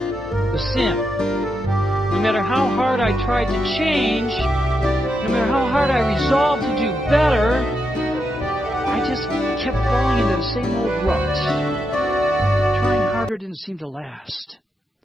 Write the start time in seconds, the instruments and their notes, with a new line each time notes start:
0.11 accordion A4
0.31 upright bass G1, accordion A#4
0.53 accordion C5
0.75 steel-string acoustic guitar G3 A#3 D4 F4, accordion A#4
0.98 accordion D5
1.19 steel-string acoustic guitar G3 A#3 D4 F4, accordion A#4
1.42 accordion A4
1.64 upright bass G1, accordion G4
2.10 steel-string acoustic guitar G3 A#3 D4 F4
2.55 steel-string acoustic guitar G3 A#3 D4 F4
2.82 violin D4, accordion A#4
3.02 upright bass G1, violin D4, accordion F#4 B4
3.29 violin F#4, accordion D5
3.48 steel-string acoustic guitar G3 B3 D4 F#4, violin G4, accordion E5
3.93 steel-string acoustic guitar G3 B3 D4 F#4, violin B4, accordion F#5
4.00 violin G4, accordion E5
4.10 violin A4, accordion F#5
4.38 upright bass C2, accordion G4 E5, violin G4
4.82 steel-string acoustic guitar G3 C4 E4 G4, violin G4, accordion D5
5.04 violin E4, accordion C5
5.28 steel-string acoustic guitar G3 C4 E4 G4, violin E4, accordion C5
5.45 violin E4, accordion C5
5.53 violin D4, accordion B4
5.73 upright bass D2, accordion F#4 C5, violin F#4
5.97 violin G4, accordion E5
6.15 steel-string acoustic guitar A3, accordion F#5
6.19 steel-string acoustic guitar C4 D4 F#4, violin A4
6.61 steel-string acoustic guitar A3 C4 D4 F#4, violin C5, accordion G5
7.06 upright bass B1, violin A4, accordion D#5 F#5
7.50 steel-string acoustic guitar A3 B3 D#4 F#4, violin A4, accordion E5
7.74 violin F#4, accordion D#5
7.95 steel-string acoustic guitar A3 B3 D#4 F#4, violin F#4, accordion D#5
8.13 violin E4, accordion C5
8.18 violin D#4, accordion B4
8.40 upright bass E2, violin G4, accordion G4 D5
8.63 violin A4, accordion E5 F#5
8.70 violin G4, accordion F#5
8.75 violin A4
8.84 steel-string acoustic guitar G3 D4, violin B4, accordion G5
8.88 steel-string acoustic guitar B3 E4
8.95 violin A4, accordion F#5
9.29 steel-string acoustic guitar G3 B3 D4 E4, violin G4, accordion E5
9.38 violin F#4, accordion D5
9.73 upright bass A1, violin E4, accordion G4 C#5
9.80 violin F#4, accordion D5
9.86 violin E4, accordion C#5
10.18 steel-string acoustic guitar G3 A3 C#4 E4
10.63 steel-string acoustic guitar G3 A3 C#4 E4
10.84 violin D4, accordion B4
11.05 upright bass D2, accordion F#4 C5, violin F#4
11.27 violin F#4, accordion D5
11.46 steel-string acoustic guitar A3 C4 D4 F#4, violin A4, accordion E5
11.91 steel-string acoustic guitar A3 C4 D4 F#4, accordion F#4 D5, violin F#4
12.40 upright bass G1
12.83 steel-string acoustic guitar G3 B3 D4 F#4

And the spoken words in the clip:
The sin. No matter how hard I tried to change, no matter how hard I resolved to do better, I just kept falling into the same old rut. Trying harder didn't seem to last.